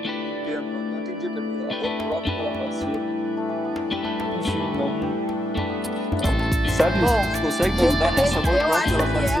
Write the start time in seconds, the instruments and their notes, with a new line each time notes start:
Already playing: santur A3 E4, synth drone A3 C4 E4 B4, synth texture D5
0.05 clean electric guitar A3 D4 G4
0.09 clean electric guitar B4
1.71 clean electric guitar A3 D4 G4 B4
1.83 synth drone A2 G3 D4 A4, clean electric guitar A3 D4 G4 B4, santur A3, djembe tone
1.99 santur A3, djembe slap
2.12 djembe tone
2.25 clean electric guitar A3 D4 G4 B4, djembe bass
2.39 santur E3
2.55 djembe tone
2.67 santur E4
2.82 santur G4, djembe tone
2.94 djembe slap
3.37 santur A3
3.49 santur E3
3.65 santur B3
3.76 djembe slap
3.91 clean electric guitar A3 D4 G4 B4, santur G4, djembe tone
4.03 clean electric guitar A3 D4 G4 B4, santur A3, djembe tone
4.20 santur A3, djembe slap
4.32 djembe tone
4.45 clean electric guitar A3 D4 G4, djembe bass
4.49 clean electric guitar B4
4.59 santur E3
4.74 djembe tone
4.87 santur E4
5.02 santur G4, djembe tone
5.29 djembe slap
5.55 clean electric guitar A3 D4 G4 B4, santur D4, djembe slap, djembe bass
5.69 santur B3
5.85 santur B3, djembe slap
6.12 santur E4, djembe bass
6.23 fretless electric bass A1, synth drone D3 A3 E4, clean electric guitar A3 D4 G4 C5, santur A3, muted trumpet A4, kick, cabasa
6.39 santur A3, djembe slap
6.52 kick, djembe tone, cabasa
6.65 clean electric guitar A3 D4 G4 C5, djembe bass, cabasa
6.80 santur E3, muted trumpet C5, cross-stick, cabasa
6.95 djembe tone
7.07 santur E4, kick, cabasa
7.22 santur G4, djembe tone, cabasa
7.34 muted trumpet D5, djembe slap, cabasa
7.51 cabasa
7.62 fretless electric bass E1, cabasa
7.78 santur A3, cabasa
7.90 santur E3, cabasa
8.05 santur B3, cross-stick
8.17 fretless electric bass E1, djembe slap, cabasa
8.31 clean electric guitar A3 D4 G4 C5, santur G4, djembe tone, cabasa
8.43 clean electric guitar A3 D4 G4 B4, santur A3, synth drone C4 G4, muted trumpet C5, kick, cabasa
8.60 santur A3, djembe slap
8.72 djembe tone, cabasa
8.85 fretless electric bass A1, clean electric guitar A3 D4 G4, djembe bass, cabasa
8.90 clean electric guitar B4
8.99 santur E3, muted trumpet B4, cross-stick, cabasa
9.14 djembe tone
9.27 santur E4, kick, cabasa